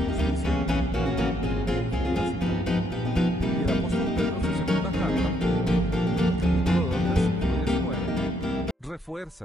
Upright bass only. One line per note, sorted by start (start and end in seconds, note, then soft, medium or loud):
0.00 0.17 D#2 medium
0.17 0.42 D2 medium
0.43 0.67 C#2 medium
0.67 0.91 B1 medium
0.92 1.16 A#1 medium
1.17 1.41 A1 loud
1.42 1.67 G#1 medium
1.68 1.92 A#1 medium
1.92 2.17 C2 medium
2.18 2.40 F2 medium
2.41 2.66 G2 medium
2.66 2.90 G#2 medium
2.90 3.15 A#2 medium
3.16 3.40 B2 medium
3.40 3.65 C3 medium
3.65 3.89 G#2 medium
3.89 4.15 G2 medium
4.16 4.40 F2 medium
4.41 4.65 D#2 medium
4.66 4.90 C#2 medium
4.91 5.15 G#1 medium
5.16 5.29 C2 loud
5.42 5.66 A#1 medium
5.67 5.91 G#1 medium
5.92 6.16 A#1 medium
6.16 6.40 C2 medium
6.41 6.65 D2 loud
6.66 6.90 F2 medium
6.91 7.15 G2 medium
7.16 7.40 G#2 loud
7.41 7.81 C2 medium
7.91 8.30 G1 medium
8.41 8.71 C2 medium